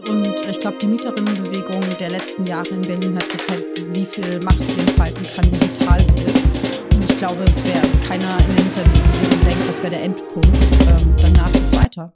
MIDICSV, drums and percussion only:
0, 0, Header, 1, 2, 480
1, 0, Start_track
1, 0, Key_signature, -3, "minor"
1, 0, Tempo, 370370
1, 75, Time_signature, 4, 2, 24, 8
1, 15352, End_track
2, 0, Start_track
2, 0, Title_t, "Drums"
2, 77, Note_on_c, 9, 42, 87
2, 207, Note_off_c, 9, 42, 0
2, 317, Note_on_c, 9, 42, 64
2, 447, Note_off_c, 9, 42, 0
2, 556, Note_on_c, 9, 42, 82
2, 686, Note_off_c, 9, 42, 0
2, 796, Note_on_c, 9, 42, 68
2, 926, Note_off_c, 9, 42, 0
2, 1038, Note_on_c, 9, 42, 83
2, 1168, Note_off_c, 9, 42, 0
2, 1277, Note_on_c, 9, 42, 63
2, 1406, Note_off_c, 9, 42, 0
2, 1516, Note_on_c, 9, 42, 85
2, 1640, Note_on_c, 9, 38, 52
2, 1646, Note_off_c, 9, 42, 0
2, 1756, Note_on_c, 9, 42, 66
2, 1769, Note_off_c, 9, 38, 0
2, 1880, Note_off_c, 9, 42, 0
2, 1880, Note_on_c, 9, 42, 42
2, 1995, Note_off_c, 9, 42, 0
2, 1995, Note_on_c, 9, 42, 85
2, 2125, Note_off_c, 9, 42, 0
2, 2235, Note_on_c, 9, 42, 66
2, 2361, Note_on_c, 9, 38, 55
2, 2365, Note_off_c, 9, 42, 0
2, 2475, Note_on_c, 9, 42, 86
2, 2490, Note_off_c, 9, 38, 0
2, 2604, Note_off_c, 9, 42, 0
2, 2716, Note_on_c, 9, 42, 67
2, 2839, Note_on_c, 9, 38, 47
2, 2845, Note_off_c, 9, 42, 0
2, 2954, Note_on_c, 9, 42, 81
2, 2969, Note_off_c, 9, 38, 0
2, 3084, Note_off_c, 9, 42, 0
2, 3195, Note_on_c, 9, 42, 66
2, 3324, Note_off_c, 9, 42, 0
2, 3433, Note_on_c, 9, 42, 87
2, 3563, Note_off_c, 9, 42, 0
2, 3672, Note_on_c, 9, 42, 64
2, 3802, Note_off_c, 9, 42, 0
2, 3913, Note_on_c, 9, 42, 86
2, 4042, Note_off_c, 9, 42, 0
2, 4153, Note_on_c, 9, 38, 104
2, 4153, Note_on_c, 9, 42, 78
2, 4277, Note_off_c, 9, 38, 0
2, 4277, Note_off_c, 9, 42, 0
2, 4277, Note_on_c, 9, 38, 101
2, 4277, Note_on_c, 9, 42, 76
2, 4392, Note_off_c, 9, 38, 0
2, 4392, Note_off_c, 9, 42, 0
2, 4392, Note_on_c, 9, 38, 100
2, 4392, Note_on_c, 9, 42, 75
2, 4517, Note_off_c, 9, 38, 0
2, 4517, Note_off_c, 9, 42, 0
2, 4517, Note_on_c, 9, 38, 99
2, 4517, Note_on_c, 9, 42, 75
2, 4632, Note_off_c, 9, 42, 0
2, 4632, Note_on_c, 9, 42, 67
2, 4647, Note_off_c, 9, 38, 0
2, 4762, Note_off_c, 9, 42, 0
2, 4873, Note_on_c, 9, 42, 81
2, 5003, Note_off_c, 9, 42, 0
2, 5115, Note_on_c, 9, 42, 68
2, 5245, Note_off_c, 9, 42, 0
2, 5355, Note_on_c, 9, 42, 86
2, 5480, Note_on_c, 9, 38, 52
2, 5484, Note_off_c, 9, 42, 0
2, 5597, Note_on_c, 9, 42, 65
2, 5610, Note_off_c, 9, 38, 0
2, 5722, Note_off_c, 9, 42, 0
2, 5722, Note_on_c, 9, 42, 42
2, 5831, Note_on_c, 9, 36, 116
2, 5837, Note_off_c, 9, 42, 0
2, 5837, Note_on_c, 9, 42, 88
2, 5843, Note_off_c, 9, 42, 0
2, 5843, Note_on_c, 9, 42, 90
2, 5961, Note_off_c, 9, 36, 0
2, 5962, Note_on_c, 9, 38, 53
2, 5972, Note_off_c, 9, 42, 0
2, 6072, Note_off_c, 9, 38, 0
2, 6072, Note_on_c, 9, 38, 52
2, 6072, Note_on_c, 9, 42, 69
2, 6078, Note_off_c, 9, 42, 0
2, 6078, Note_on_c, 9, 42, 67
2, 6202, Note_off_c, 9, 38, 0
2, 6202, Note_on_c, 9, 38, 52
2, 6204, Note_off_c, 9, 38, 0
2, 6204, Note_on_c, 9, 38, 57
2, 6208, Note_off_c, 9, 42, 0
2, 6316, Note_on_c, 9, 42, 86
2, 6317, Note_off_c, 9, 38, 0
2, 6317, Note_on_c, 9, 38, 103
2, 6319, Note_off_c, 9, 38, 0
2, 6319, Note_off_c, 9, 42, 0
2, 6319, Note_on_c, 9, 38, 112
2, 6319, Note_on_c, 9, 42, 87
2, 6441, Note_on_c, 9, 36, 99
2, 6449, Note_off_c, 9, 38, 0
2, 6449, Note_off_c, 9, 42, 0
2, 6549, Note_on_c, 9, 42, 69
2, 6558, Note_off_c, 9, 42, 0
2, 6558, Note_on_c, 9, 42, 68
2, 6570, Note_off_c, 9, 36, 0
2, 6683, Note_on_c, 9, 38, 49
2, 6687, Note_off_c, 9, 42, 0
2, 6787, Note_on_c, 9, 46, 81
2, 6799, Note_on_c, 9, 42, 85
2, 6813, Note_off_c, 9, 38, 0
2, 6916, Note_off_c, 9, 46, 0
2, 6928, Note_off_c, 9, 42, 0
2, 6929, Note_on_c, 9, 42, 40
2, 7036, Note_off_c, 9, 42, 0
2, 7036, Note_on_c, 9, 42, 64
2, 7037, Note_on_c, 9, 36, 84
2, 7038, Note_off_c, 9, 42, 0
2, 7038, Note_on_c, 9, 42, 68
2, 7161, Note_on_c, 9, 38, 47
2, 7166, Note_off_c, 9, 36, 0
2, 7168, Note_off_c, 9, 42, 0
2, 7273, Note_on_c, 9, 42, 85
2, 7276, Note_off_c, 9, 38, 0
2, 7276, Note_on_c, 9, 38, 122
2, 7277, Note_off_c, 9, 38, 0
2, 7277, Note_off_c, 9, 42, 0
2, 7277, Note_on_c, 9, 38, 116
2, 7277, Note_on_c, 9, 42, 89
2, 7407, Note_off_c, 9, 38, 0
2, 7407, Note_off_c, 9, 42, 0
2, 7517, Note_on_c, 9, 42, 68
2, 7526, Note_on_c, 9, 38, 92
2, 7646, Note_on_c, 9, 36, 95
2, 7647, Note_off_c, 9, 42, 0
2, 7656, Note_off_c, 9, 38, 0
2, 7757, Note_on_c, 9, 42, 89
2, 7760, Note_off_c, 9, 42, 0
2, 7760, Note_on_c, 9, 42, 90
2, 7765, Note_off_c, 9, 36, 0
2, 7765, Note_on_c, 9, 36, 98
2, 7886, Note_off_c, 9, 36, 0
2, 7886, Note_on_c, 9, 36, 99
2, 7890, Note_off_c, 9, 42, 0
2, 7996, Note_on_c, 9, 42, 66
2, 7997, Note_off_c, 9, 42, 0
2, 7997, Note_on_c, 9, 38, 39
2, 7997, Note_on_c, 9, 42, 68
2, 8016, Note_off_c, 9, 36, 0
2, 8126, Note_off_c, 9, 38, 0
2, 8127, Note_off_c, 9, 42, 0
2, 8127, Note_on_c, 9, 38, 62
2, 8231, Note_off_c, 9, 38, 0
2, 8231, Note_on_c, 9, 38, 113
2, 8238, Note_off_c, 9, 38, 0
2, 8238, Note_on_c, 9, 38, 115
2, 8238, Note_on_c, 9, 42, 88
2, 8353, Note_on_c, 9, 36, 91
2, 8367, Note_off_c, 9, 38, 0
2, 8367, Note_off_c, 9, 42, 0
2, 8478, Note_on_c, 9, 42, 68
2, 8481, Note_on_c, 9, 38, 48
2, 8483, Note_off_c, 9, 36, 0
2, 8486, Note_off_c, 9, 42, 0
2, 8486, Note_on_c, 9, 42, 60
2, 8596, Note_off_c, 9, 38, 0
2, 8596, Note_on_c, 9, 38, 55
2, 8615, Note_off_c, 9, 42, 0
2, 8713, Note_on_c, 9, 42, 80
2, 8719, Note_off_c, 9, 42, 0
2, 8719, Note_on_c, 9, 42, 86
2, 8726, Note_off_c, 9, 38, 0
2, 8848, Note_off_c, 9, 42, 0
2, 8957, Note_on_c, 9, 42, 70
2, 8959, Note_off_c, 9, 42, 0
2, 8959, Note_on_c, 9, 36, 91
2, 8959, Note_on_c, 9, 42, 67
2, 9077, Note_on_c, 9, 38, 42
2, 9088, Note_off_c, 9, 42, 0
2, 9089, Note_off_c, 9, 36, 0
2, 9195, Note_off_c, 9, 38, 0
2, 9195, Note_on_c, 9, 38, 110
2, 9196, Note_off_c, 9, 38, 0
2, 9196, Note_on_c, 9, 38, 118
2, 9196, Note_on_c, 9, 42, 88
2, 9323, Note_off_c, 9, 38, 0
2, 9323, Note_on_c, 9, 38, 53
2, 9326, Note_off_c, 9, 42, 0
2, 9437, Note_on_c, 9, 42, 68
2, 9439, Note_off_c, 9, 42, 0
2, 9439, Note_on_c, 9, 42, 68
2, 9453, Note_off_c, 9, 38, 0
2, 9563, Note_off_c, 9, 42, 0
2, 9563, Note_on_c, 9, 42, 44
2, 9677, Note_off_c, 9, 42, 0
2, 9677, Note_on_c, 9, 42, 93
2, 9678, Note_off_c, 9, 42, 0
2, 9678, Note_on_c, 9, 42, 91
2, 9682, Note_on_c, 9, 36, 112
2, 9798, Note_on_c, 9, 38, 45
2, 9807, Note_off_c, 9, 42, 0
2, 9811, Note_off_c, 9, 36, 0
2, 9911, Note_off_c, 9, 38, 0
2, 9911, Note_on_c, 9, 38, 54
2, 9917, Note_on_c, 9, 42, 64
2, 9918, Note_off_c, 9, 42, 0
2, 9918, Note_on_c, 9, 42, 68
2, 10034, Note_off_c, 9, 38, 0
2, 10034, Note_on_c, 9, 38, 49
2, 10042, Note_off_c, 9, 38, 0
2, 10042, Note_on_c, 9, 38, 59
2, 10047, Note_off_c, 9, 42, 0
2, 10152, Note_off_c, 9, 38, 0
2, 10152, Note_on_c, 9, 38, 118
2, 10154, Note_on_c, 9, 42, 83
2, 10157, Note_off_c, 9, 38, 0
2, 10157, Note_off_c, 9, 42, 0
2, 10157, Note_on_c, 9, 38, 115
2, 10157, Note_on_c, 9, 42, 88
2, 10283, Note_on_c, 9, 36, 93
2, 10287, Note_off_c, 9, 38, 0
2, 10287, Note_off_c, 9, 42, 0
2, 10397, Note_on_c, 9, 42, 71
2, 10402, Note_off_c, 9, 42, 0
2, 10402, Note_on_c, 9, 42, 69
2, 10412, Note_off_c, 9, 36, 0
2, 10522, Note_on_c, 9, 38, 50
2, 10532, Note_off_c, 9, 42, 0
2, 10634, Note_on_c, 9, 46, 81
2, 10636, Note_on_c, 9, 42, 87
2, 10652, Note_off_c, 9, 38, 0
2, 10761, Note_off_c, 9, 42, 0
2, 10761, Note_on_c, 9, 42, 43
2, 10763, Note_off_c, 9, 46, 0
2, 10874, Note_off_c, 9, 42, 0
2, 10874, Note_on_c, 9, 36, 97
2, 10874, Note_on_c, 9, 42, 71
2, 10877, Note_off_c, 9, 42, 0
2, 10877, Note_on_c, 9, 42, 68
2, 11004, Note_off_c, 9, 36, 0
2, 11004, Note_on_c, 9, 38, 48
2, 11007, Note_off_c, 9, 42, 0
2, 11117, Note_off_c, 9, 38, 0
2, 11117, Note_on_c, 9, 38, 115
2, 11117, Note_on_c, 9, 42, 90
2, 11120, Note_off_c, 9, 42, 0
2, 11120, Note_on_c, 9, 42, 87
2, 11121, Note_off_c, 9, 38, 0
2, 11121, Note_on_c, 9, 38, 124
2, 11249, Note_off_c, 9, 42, 0
2, 11250, Note_off_c, 9, 38, 0
2, 11358, Note_on_c, 9, 42, 64
2, 11477, Note_on_c, 9, 36, 106
2, 11487, Note_off_c, 9, 42, 0
2, 11596, Note_on_c, 9, 42, 82
2, 11599, Note_off_c, 9, 36, 0
2, 11599, Note_on_c, 9, 36, 103
2, 11726, Note_off_c, 9, 42, 0
2, 11728, Note_off_c, 9, 36, 0
2, 11728, Note_on_c, 9, 36, 88
2, 11834, Note_on_c, 9, 38, 40
2, 11836, Note_on_c, 9, 42, 71
2, 11839, Note_off_c, 9, 42, 0
2, 11839, Note_on_c, 9, 42, 67
2, 11858, Note_off_c, 9, 36, 0
2, 11960, Note_off_c, 9, 38, 0
2, 11960, Note_on_c, 9, 38, 58
2, 11969, Note_off_c, 9, 42, 0
2, 12069, Note_on_c, 9, 42, 81
2, 12070, Note_off_c, 9, 38, 0
2, 12070, Note_on_c, 9, 38, 109
2, 12074, Note_off_c, 9, 38, 0
2, 12074, Note_off_c, 9, 42, 0
2, 12074, Note_on_c, 9, 38, 120
2, 12074, Note_on_c, 9, 42, 89
2, 12204, Note_off_c, 9, 38, 0
2, 12204, Note_off_c, 9, 42, 0
2, 12208, Note_on_c, 9, 36, 101
2, 12309, Note_on_c, 9, 38, 51
2, 12314, Note_on_c, 9, 42, 73
2, 12321, Note_off_c, 9, 42, 0
2, 12321, Note_on_c, 9, 42, 70
2, 12338, Note_off_c, 9, 36, 0
2, 12438, Note_off_c, 9, 38, 0
2, 12438, Note_on_c, 9, 38, 52
2, 12450, Note_off_c, 9, 42, 0
2, 12567, Note_off_c, 9, 38, 0
2, 13517, Note_on_c, 9, 42, 86
2, 13521, Note_on_c, 9, 36, 103
2, 13646, Note_off_c, 9, 42, 0
2, 13646, Note_on_c, 9, 38, 54
2, 13651, Note_off_c, 9, 36, 0
2, 13751, Note_off_c, 9, 38, 0
2, 13751, Note_on_c, 9, 38, 51
2, 13752, Note_on_c, 9, 42, 70
2, 13881, Note_off_c, 9, 38, 0
2, 13881, Note_off_c, 9, 42, 0
2, 13886, Note_on_c, 9, 38, 55
2, 14000, Note_off_c, 9, 38, 0
2, 14000, Note_on_c, 9, 38, 127
2, 14000, Note_on_c, 9, 42, 92
2, 14119, Note_on_c, 9, 36, 101
2, 14129, Note_off_c, 9, 42, 0
2, 14130, Note_off_c, 9, 38, 0
2, 14227, Note_on_c, 9, 42, 64
2, 14249, Note_off_c, 9, 36, 0
2, 14357, Note_off_c, 9, 42, 0
2, 14487, Note_on_c, 9, 46, 78
2, 14592, Note_on_c, 9, 42, 45
2, 14617, Note_off_c, 9, 46, 0
2, 14710, Note_off_c, 9, 42, 0
2, 14710, Note_on_c, 9, 42, 65
2, 14711, Note_on_c, 9, 36, 100
2, 14839, Note_off_c, 9, 42, 0
2, 14841, Note_off_c, 9, 36, 0
2, 14844, Note_on_c, 9, 38, 44
2, 14949, Note_on_c, 9, 42, 92
2, 14963, Note_off_c, 9, 38, 0
2, 14963, Note_on_c, 9, 38, 122
2, 15078, Note_off_c, 9, 42, 0
2, 15093, Note_off_c, 9, 38, 0
2, 15197, Note_on_c, 9, 38, 105
2, 15198, Note_on_c, 9, 42, 82
2, 15327, Note_off_c, 9, 38, 0
2, 15328, Note_off_c, 9, 42, 0
2, 15352, End_track
0, 0, End_of_file